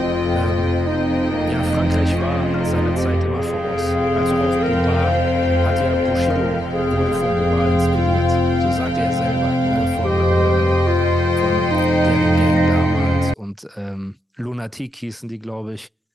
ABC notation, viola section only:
X:1
M:4/4
L:1/8
Q:1/4=72
K:Fm
V:1 name="Viola section"
C2 C B, C D E C | C8 | C8 | c8 |]